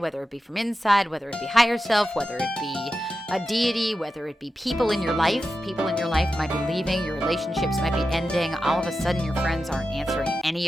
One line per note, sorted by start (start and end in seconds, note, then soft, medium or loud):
1.33 1.85 F5 medium
1.85 2.03 E5 medium
2.03 2.19 F5 medium
2.20 2.39 F5 medium
2.39 2.56 G5 medium
2.56 2.74 A5 loud
2.75 2.92 F5 medium
2.92 3.10 A5 loud
3.10 3.26 G5 medium
3.28 3.46 F5 medium
3.46 3.64 E5 medium
3.64 4.31 D5 medium
4.70 5.22 D2 medium
4.70 5.39 D3 medium
4.70 7.53 E4 medium
4.89 5.25 D5 medium
5.06 5.24 F3 medium
5.06 5.15 A3 medium
5.06 5.25 A3 medium
5.06 5.25 D4 medium
5.06 5.10 D4 medium
5.06 5.16 E4 medium
5.06 5.23 E4 medium
5.06 5.16 A4 medium
5.06 5.16 F5 medium
5.06 5.16 D6 loud
5.24 5.42 D4 soft
5.24 5.41 E4 medium
5.24 5.41 C5 medium
5.42 5.93 A1 medium
5.42 6.11 A2 medium
5.42 5.93 D5 medium
5.78 5.96 F3 medium
5.78 5.86 A3 medium
5.78 5.96 A3 medium
5.78 5.81 D4 medium
5.78 5.96 D4 medium
5.78 5.87 E4 medium
5.78 5.95 E4 medium
5.78 5.88 A4 medium
5.78 5.88 F5 medium
5.78 5.88 D6 medium
5.96 6.14 D4 soft
5.96 6.13 E4 medium
5.96 6.13 E5 loud
6.13 6.64 D2 medium
6.13 6.82 D3 medium
6.13 6.32 G5 medium
6.33 6.50 F5 loud
6.49 6.84 F3 medium
6.49 6.58 A3 medium
6.49 6.84 A3 medium
6.49 6.84 D4 medium
6.49 6.53 D4 medium
6.49 6.59 E4 medium
6.49 6.85 E4 medium
6.49 6.59 A4 medium
6.49 6.87 E5 medium
6.49 6.59 F5 loud
6.49 6.59 D6 loud
6.85 7.36 A1 medium
6.85 7.54 A2 medium
6.85 7.36 D5 medium
7.21 7.55 F3 medium
7.21 7.30 A3 medium
7.21 7.56 A3 medium
7.21 7.24 D4 medium
7.21 7.56 D4 medium
7.21 7.30 E4 loud
7.21 7.56 E4 medium
7.21 7.30 A4 medium
7.21 7.31 F5 medium
7.21 7.31 D6 medium
7.56 8.07 C2 loud
7.56 8.25 C3 medium
7.56 10.21 G4 medium
7.78 8.12 D5 medium
7.92 8.10 E3 medium
7.92 8.01 G3 medium
7.92 8.11 G3 medium
7.92 8.01 C4 loud
7.92 8.01 C4 medium
7.92 8.11 C4 medium
7.92 8.02 E4 medium
7.92 8.01 E4 medium
7.92 8.10 E4 medium
7.92 8.02 C5 loud
7.92 8.02 G5 loud
8.11 8.29 C4 soft
8.11 8.28 E4 medium
8.11 8.29 C5 medium
8.28 8.79 G1 medium
8.28 8.96 G2 medium
8.28 8.85 D5 medium
8.63 8.81 E3 soft
8.63 8.82 G3 medium
8.63 8.73 G3 medium
8.63 8.73 C4 medium
8.63 8.82 C4 medium
8.63 8.73 C4 medium
8.63 8.73 E4 medium
8.63 8.80 E4 medium
8.63 8.74 C5 loud
8.63 8.74 G5 loud
8.82 9.00 C4 soft
8.82 8.99 E4 medium
8.82 8.99 E5 medium
8.99 9.50 C2 medium
8.99 9.68 C3 medium
8.99 9.18 E5 medium
9.19 9.36 D5 medium
9.35 9.53 E3 soft
9.35 9.54 G3 medium
9.35 9.44 G3 medium
9.35 9.45 C4 medium
9.35 9.44 C4 medium
9.35 9.54 C4 medium
9.35 9.45 E4 loud
9.35 9.44 E4 medium
9.35 9.53 E4 medium
9.35 9.45 C5 loud
9.35 9.73 C5 medium
9.35 9.45 G5 loud
9.54 9.72 C4 soft
9.54 9.71 E4 medium
9.71 10.22 G1 medium
9.71 10.39 G2 medium
9.71 10.22 E5 loud
10.06 10.24 E3 soft
10.06 10.25 G3 medium
10.06 10.16 G3 medium
10.06 10.16 C4 medium
10.06 10.25 C4 medium
10.06 10.16 C4 medium
10.06 10.16 E4 medium
10.06 10.24 E4 medium
10.06 10.17 C5 medium
10.06 10.17 G5 medium
10.25 10.41 C4 soft
10.25 10.41 E4 medium
10.25 10.41 G5 loud